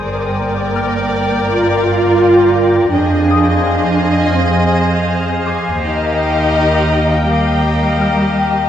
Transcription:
0.03 G1 A#4 D5 G5
0.39 A#3
0.75 F6
1.49 F4
2.93 F2 D4 G#4 C5 D#5 F5 G#5
3.30 D#6
4.38 C4
5.46 D6
5.83 D#2 D#4 G4 A#4 D#5 G5 D6
6.57 A#5
7.28 G3 G4 D#5
8.01 F6

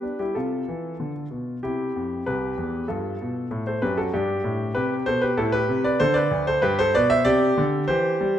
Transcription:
Already playing: G4 B4
0.03 D4
0.19 G3 E4 G4
0.35 C3 F4 A4
0.68 E3
1.00 D3
1.31 B2
1.63 C3 E4 G4
1.96 F2
2.26 C2 G4 B4
2.57 E2
2.88 G2 F4 A4
3.21 B2
3.51 A2
3.67 A4 C5
3.82 F#2 G4 B4
3.97 F#4 A4
4.14 G2 D4 G4
4.44 A2
4.75 C3 G4 B4
5.06 B2 A4 C5
5.22 G4 B4
5.38 A2 E4 A4
5.52 G4 B4
5.69 C3
5.84 B4 D5
6.00 D3 A4 C5
6.14 B4 D5
6.31 D2
6.47 A4 C5
6.62 G2 G4 B4
6.79 A4 C5
6.95 B2 B4 D5
7.10 C5 E5
7.25 C3 G4 D5
7.58 D3
7.88 E3 G4 C5
8.21 G3

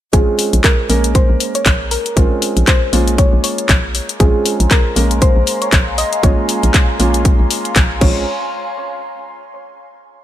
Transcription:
0.13 A#1 G#3 C4 C#4 F4 G#4, kick, closed hi-hat
0.39 open hi-hat
0.53 A#1, closed hi-hat
0.64 A#4, kick, clap, closed hi-hat
0.89 A#1 G#3 A#3 C#4 A#4, open hi-hat
1.04 closed hi-hat
1.15 C5, kick, closed hi-hat
1.30 A#1
1.40 open hi-hat
1.55 C#5, closed hi-hat
1.66 A#1, kick, clap, closed hi-hat
1.91 A#4, open hi-hat
2.06 closed hi-hat
2.16 A#1 G#3 C4 C#4 F4, kick, closed hi-hat
2.42 open hi-hat
2.57 A#1, closed hi-hat
2.67 C5, kick, clap, closed hi-hat
2.92 A#1 G#3 A#3 C#4 F4, open hi-hat
3.08 closed hi-hat
3.18 C#5, kick, closed hi-hat
3.33 A#1
3.44 C#5, open hi-hat
3.58 closed hi-hat
3.69 A#1, kick, clap, closed hi-hat
3.95 open hi-hat
4.09 closed hi-hat
4.20 A#1 G#3 C4 C#4 F4 G#4 F5 G#5 A#5 C6, kick, closed hi-hat
4.46 open hi-hat
4.60 A#1, closed hi-hat
4.71 A#4, kick, clap, closed hi-hat
4.96 A#1 G#3 A#3 C#4 A#4, open hi-hat
5.11 closed hi-hat
5.22 C5, kick, closed hi-hat
5.36 A#1
5.47 open hi-hat
5.62 C#5, closed hi-hat
5.73 A#1, kick, clap, closed hi-hat
5.98 D#5, open hi-hat
6.13 closed hi-hat
6.23 A#1 G#3 A#3 C#4 F4 C#5, kick, closed hi-hat
6.49 open hi-hat
6.63 A#1, closed hi-hat
6.74 kick, clap, closed hi-hat
6.99 A#1 G#3 A#3 C#4 F4, open hi-hat
7.14 closed hi-hat
7.25 kick, closed hi-hat
7.40 A#1
7.51 open hi-hat
7.65 closed hi-hat
7.76 A#1, kick, clap, closed hi-hat
8.01 A#1 G#3 C4 C#4 F4 C#5 F5 G#5 A#5 C6, kick, crash

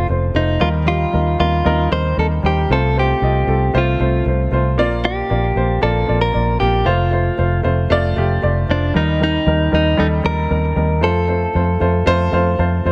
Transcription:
Already playing: A3 F4 G4 C5 D#5
0.09 F1 A3 F4 C5
0.34 F1 A3 D#4 F4 C5
0.60 D#2 D#3 G3 D#4 F4 A#4
0.85 G3 D#4 F4 G4
1.13 D#2 G3 D#4 A#4
1.39 D#2 G3 D#4 F4 A#4
1.65 D#2 G3 D#4 A#4
1.91 D#2 G3 D#4 A#4 C5
2.17 D#2 G3 D#4 A4 A#4
2.43 D#2 G3 D#4 G4 C5
2.69 C2 C3 A3 F4 A4 C5
2.96 A3 F4 G4 C5
3.22 C2 A3 F4 D#5
3.47 C2 A3 F4 A4
3.74 C2 A3 F4 C5
3.78 F4
4.00 C2 A3 F4 C5
4.26 C2 A3 F4 C5
4.51 C2 A3 F4 C5
4.78 A#1 A#2 A#3 F4 D5
5.04 A#3 F4 G4 D5
5.30 A#1 A#3 F4 D5
5.56 A#1 A#3 F4 C5
5.82 A#1 A#3 F4 A4 D5
6.08 A#1 A#3 F4 D5
6.21 A#4
6.33 A#1 A#3 F4 D5
6.60 A#1 A#3 F4 G4
6.85 F1 A3 F4 C5
7.11 A3 F4 C5
7.37 F1 A3 F4 C5
7.63 F1 A3 F4 C5
7.90 F1 A3 F4 D5
8.16 F1 A3 F4 G4
8.42 F1 A3 F4 D5
8.68 F1 A3 D4 F4 C5
8.94 D#2 D#3 G3 D#4 A#4
9.20 G3 D#4 A#4
9.46 D#2 G3 D#4 A#4
9.72 D#2 G3 D#4 A#4
9.97 D#2 G3 D#4 A4
10.24 D#2 G3 D#4 A#4
10.50 D#2 G3 D#4 A#4
10.76 D#2 G3 D#4 A#4
11.01 F2 A3 F4 A4 C5
11.28 A3 F4 C5
11.54 F2 A3 F4 C5
11.80 F2 A3 F4 C5
12.06 F2 A3 F4 C5
12.32 F2 A3 F4 C5 F5
12.59 F2 A3 F4 C5 A5
12.85 F2 A3 F4 C5

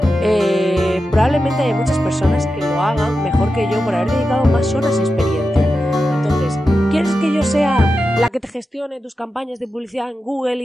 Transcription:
0.02 F3 F4 C5, frame drum
0.40 F4 A4 C5
0.76 F4 A4, frame drum
0.96 A5
1.13 C3 D#4, frame drum
1.32 G5
1.50 D#4 C5
1.69 F5
1.86 D#4 C5 D#5, frame drum
2.23 D3 D4 D5, frame drum
2.61 D4 A4 D5
2.97 D4 A4, frame drum
3.15 G5
3.34 A#2 D4, frame drum
3.52 F5
3.71 D4 A#4
3.89 D#5
4.07 D4 A#4 D5, frame drum
4.44 A2 G4 C#5, frame drum
4.81 A3 E4 G4 C#5
5.18 A3 E4 G4 A4, frame drum
5.36 D5
5.55 D3 F#4, frame drum
5.73 C5
5.93 A3 D4 F#4
6.11 A#4
6.29 A3 D4 F#4 A4, frame drum
6.66 G3 G4 A#4, frame drum
7.05 A#3 D4 G4 D5
7.41 A#3 D4 G4 C5, frame drum
7.60 G5
7.78 A#2, frame drum
7.97 F5
8.16 A#3 D4 F4

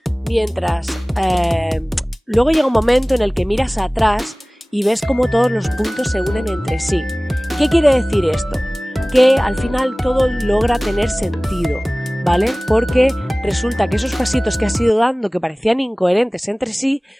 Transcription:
0.06 C2, kick, closed hi-hat
0.26 C2, kick, closed hi-hat
0.47 E2, closed hi-hat
0.68 C2, kick, closed hi-hat
0.88 snare, clap, closed hi-hat
1.09 C2, kick, closed hi-hat
1.16 closed hi-hat
1.23 closed hi-hat
1.30 C2, closed hi-hat
1.37 closed hi-hat
1.44 closed hi-hat
1.51 G2, kick, closed hi-hat
1.71 E1, kick, closed hi-hat
1.92 D1, kick, closed hi-hat
2.13 closed hi-hat
2.34 E1, kick, closed hi-hat
2.54 snare, clap, closed hi-hat
2.75 E1, kick, closed hi-hat
2.82 closed hi-hat
2.89 closed hi-hat
2.96 closed hi-hat
3.03 B1, closed hi-hat
3.09 closed hi-hat
3.16 closed hi-hat
3.21 E1
3.37 E1, kick, closed hi-hat
3.58 E1, kick, closed hi-hat
3.78 closed hi-hat
3.99 E1, kick, closed hi-hat
4.20 snare, clap, closed hi-hat
4.40 closed hi-hat
4.61 closed hi-hat
4.82 open hi-hat
5.02 C2 G3 D4 E4 C5 E5 C7, kick, closed hi-hat
5.23 C3 A6, kick, closed hi-hat
5.44 closed hi-hat
5.64 G1 C2 E2 D3 F#5 G6, kick, closed hi-hat
5.71 closed hi-hat
5.78 closed hi-hat
5.85 F#6, snare, clap, closed hi-hat
5.92 closed hi-hat
5.99 closed hi-hat
6.06 B1, kick, closed hi-hat
6.26 C2 G2 E3, kick, closed hi-hat
6.47 E6, closed hi-hat
6.58 C3
6.68 C2 G5 C7, kick, closed hi-hat
6.89 C2 A6, kick, closed hi-hat
7.09 E2, closed hi-hat
7.30 C2 G6, kick, closed hi-hat
7.37 closed hi-hat
7.44 closed hi-hat
7.50 F#5 F#6, snare, clap, closed hi-hat
7.58 closed hi-hat
7.65 closed hi-hat
7.71 C2 E5, kick, closed hi-hat
7.92 C2, closed hi-hat
8.13 G2 E6, kick, closed hi-hat
8.33 E1 D4 E4 B4 D5 E6, kick, closed hi-hat
8.54 D1 A6, kick, closed hi-hat
8.75 closed hi-hat
8.96 E1 B1 G2 D3 E5 G6, kick, closed hi-hat
9.02 closed hi-hat
9.09 closed hi-hat
9.16 F#6, snare, clap, closed hi-hat
9.23 closed hi-hat
9.30 closed hi-hat
9.37 E1, kick, closed hi-hat
9.58 E1 B1 G2 D3, kick, closed hi-hat
9.78 E6, closed hi-hat
9.99 E1 F#5 E6, kick, closed hi-hat
10.20 E1 A6, kick, closed hi-hat
10.40 closed hi-hat
10.61 E1 G6, kick, closed hi-hat
10.68 closed hi-hat
10.75 closed hi-hat
10.81 F#6, snare, clap, closed hi-hat
11.02 E1 E5, kick, closed hi-hat
11.23 E2, closed hi-hat
11.33 cross-stick
11.43 E1 D5 E6, kick, open hi-hat
11.64 C2 D4 C5 E5 C7, kick, closed hi-hat
11.85 C3 A6, kick, closed hi-hat
12.06 closed hi-hat
12.26 G1 C2 E2 D3 F#5 G6, kick, closed hi-hat
12.34 closed hi-hat
12.40 closed hi-hat
12.47 F#6, snare, clap, closed hi-hat
12.54 closed hi-hat
12.61 closed hi-hat
12.68 B1, kick, closed hi-hat
12.89 C2 G2 E3, kick, closed hi-hat
13.09 E6, closed hi-hat
13.20 C3
13.30 C2 G5 C7, kick, closed hi-hat
13.51 C2 A6, kick, closed hi-hat
13.71 E2, closed hi-hat
13.92 C2 G6, kick, closed hi-hat
13.99 closed hi-hat
14.06 closed hi-hat
14.12 F#5 F#6, snare, clap, closed hi-hat
14.20 closed hi-hat
14.27 closed hi-hat
14.33 C2 E5, kick, closed hi-hat
14.54 C2, closed hi-hat
14.74 G2 E6, kick, closed hi-hat

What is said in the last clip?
mientras eh, luego llega un momento en el que miras atrás y ves cómo todos los puntos se unen entre sí. ¿Y qué quiere decir esto? Que al final todo logra tener sentido. ¿Vale? Porque resulta que esos pasitos que has ido dando que parecían incoherentes entre sí,